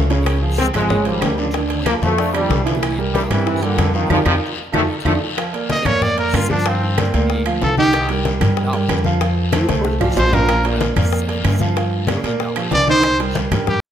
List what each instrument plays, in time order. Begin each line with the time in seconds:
Already playing: upright bass C#2
0.10 grand piano C#3 C#4 C#5, low bongo, high timbale, short guiro
0.26 high bongo, high conga, high timbale, long guiro, claves
0.42 grand piano F3 F4 G#4, high conga
0.57 trombone section G#3 C4, high bongo, high conga, high timbale, low timbale, short guiro
0.73 upright bass G#1, grand piano F3 F4 G#4, trombone section F3 G#3, high bongo, high conga, low conga, high timbale, short guiro, claves
0.90 grand piano C#3 C#4 C#5, high bongo, high conga, low conga, long guiro
1.05 trombone section D#3 G3, grand piano F3 F4 C5, high bongo, high conga, high timbale
1.21 upright bass D2, high bongo, low bongo, high conga, high timbale, low timbale, short guiro, claves
1.38 trombone section C#3 F3, grand piano D3 D4 D5, high bongo, high conga, short guiro
1.54 grand piano D3 D4 D5, high bongo, high conga, high timbale, long guiro
1.70 high bongo, high conga, high timbale
1.86 grand piano F3 F4 A4, trombone section F3 A#3, high bongo, high conga, high timbale, low timbale, short guiro, claves
2.02 upright bass F2, trombone section F3 A3, high bongo, high conga, short guiro
2.17 grand piano D3 D4 D5, high bongo, high conga, high timbale, long guiro
2.33 trombone section D#3 G3, grand piano F3 D4 D5, high conga, high timbale, claves
2.50 upright bass C2, high bongo, low bongo, high conga, low timbale, short guiro
2.66 trombone section D3 F3, grand piano E3 E4 E5, high bongo, high timbale, short guiro
2.82 high bongo, high conga, high timbale, long guiro, claves
2.98 grand piano G3 G4 A#4, high conga
3.14 trombone section E3 G3, high bongo, high conga, high timbale, low timbale, short guiro
3.30 upright bass G2, trombone section C3 E3, grand piano G3 G4 A#4, high bongo, high conga, low conga, high timbale, short guiro, claves
3.46 grand piano E3 E4 E5, high bongo, high conga, long guiro
3.63 trombone section A#2 D3, grand piano G3 G4 A#4, high bongo, high conga, high timbale
3.78 upright bass F2, high bongo, low bongo, high conga, high timbale, low timbale, short guiro, claves
3.94 trombone section C3 D#3, grand piano F3 F4 F5, high bongo, high conga, short guiro
4.09 upright bass F2, trombone section C3 D#3 F3, grand piano D#4 F4 A#4, low bongo, high conga, high timbale, long guiro, claves
4.26 upright bass F2, trombone section C3 D#3 F3, grand piano D#4 F4 A#4, low bongo, high conga, high timbale, long guiro, claves
4.72 upright bass F2, trombone section D#3 F3 A3, grand piano D#4 F4 A4, low bongo, high conga, high timbale, long guiro, claves
5.05 upright bass F2, trombone section D#3 F3 A3, grand piano D#4 F4 A4, low bongo, high conga, high timbale, long guiro, claves
5.37 grand piano F3 F4 F5, high bongo, high conga, high timbale, long guiro, claves
5.53 grand piano A#3 A#4 D5, high conga, high timbale
5.70 trumpet D#5, high bongo, high conga, high timbale, low timbale, short guiro
5.85 upright bass F2, grand piano A#3 A#4 D5, trumpet C#5, high bongo, high conga, low conga, high timbale, short guiro, claves
6.02 trumpet D5, high bongo, high conga, low conga, long guiro
6.18 grand piano A#3 A#4 D5, trumpet A#4, high bongo, high conga, high timbale
6.34 upright bass G2, trumpet F4, high bongo, low bongo, high conga, high timbale, low timbale, short guiro, claves
6.50 grand piano F3 F4 F5, trumpet D4, high bongo, high conga, short guiro
6.66 grand piano F3 F4 F5, trumpet C4, high bongo, high conga, high timbale, long guiro
6.82 high conga
6.97 grand piano A#3 A#4 D5, high bongo, high conga, high timbale, low timbale, short guiro, claves
7.14 upright bass D2, grand piano A#3 A#4 D5, high bongo, high conga, high timbale, short guiro
7.30 high bongo, high conga, long guiro
7.46 grand piano F3 F4 F5, high bongo, high conga, high timbale, claves
7.61 upright bass C2, trumpet A4, high bongo, low bongo, high conga, low timbale, short guiro
7.77 grand piano D#3 D#4 D#5, trumpet G4, high bongo, high conga, short guiro
7.93 grand piano D#3 D#4 D#5, high bongo, high timbale, long guiro, claves
8.09 grand piano G3 G4 A#4, high conga, high timbale
8.25 high bongo, high conga, high timbale, low timbale, short guiro
8.40 upright bass G2, grand piano G3 G4 A#4, high bongo, high conga, low conga, high timbale, short guiro, claves
8.57 high bongo, long guiro
8.73 grand piano G3 G4 A#4, high bongo, high conga, high timbale
8.88 upright bass F2, high bongo, low bongo, high conga, high timbale, low timbale, short guiro, claves
9.04 grand piano F3 F4 F5, high bongo, high conga, short guiro
9.21 grand piano F3 F4 F5, high bongo, high conga, high timbale, long guiro
9.37 high conga
9.52 grand piano A3 A4 C5, high bongo, high conga, high timbale, low timbale, short guiro, claves
9.69 upright bass C2, grand piano A3 A4 C5, high bongo, high conga, high timbale, short guiro
9.85 high bongo, long guiro
10.00 grand piano F3 F4 F5, low bongo, low conga, high timbale, claves
10.17 upright bass A#1, trumpet C5, low bongo, high timbale, short guiro
10.32 grand piano F3 F4 F5, trumpet A#4, low bongo, low conga, low timbale, short guiro
10.48 grand piano F3 F4 F5, high bongo, high conga, high timbale, long guiro, claves
10.64 grand piano A#3 A#4 D5, high conga, high timbale
10.80 high bongo, high conga, high timbale, low timbale, short guiro
10.96 upright bass F2, grand piano A#3 A#4 D5, high bongo, high conga, low conga, high timbale, short guiro, claves
11.12 high bongo, high conga, long guiro
11.28 grand piano A#3 A#4 D5, high bongo, high conga, high timbale
11.44 upright bass G2, high bongo, low bongo, high conga, high timbale, low timbale, short guiro, claves
11.60 grand piano F3 F4 F5, high bongo, high conga, short guiro
11.76 grand piano F3 F4 F5, high bongo, high conga, high timbale, long guiro
11.92 high conga
12.07 grand piano A#3 A#4 D5, high bongo, high conga, high timbale, low timbale, short guiro, claves
12.23 upright bass A#2, grand piano A#3 A#4 D5, high bongo, high conga, high timbale, short guiro
12.40 high bongo, high conga, long guiro
12.56 grand piano F3 F4 F5, high bongo, high conga, high timbale, claves
12.71 upright bass C2, trumpet D5, high bongo, low bongo, high conga, low timbale, short guiro
12.87 grand piano D#3 D#4 D#5, trumpet C5, high bongo, high conga, short guiro
13.03 grand piano D#3 D#4 D#5, high bongo, high timbale, claves
13.20 grand piano G3 G4 A#4, high conga, high timbale
13.35 high bongo, high conga, high timbale, low timbale, short guiro
13.51 upright bass G2, grand piano G3 G4 A#4, high bongo, high conga, low conga, high timbale, short guiro, claves
13.67 trumpet G4, high bongo, high conga, low conga, long guiro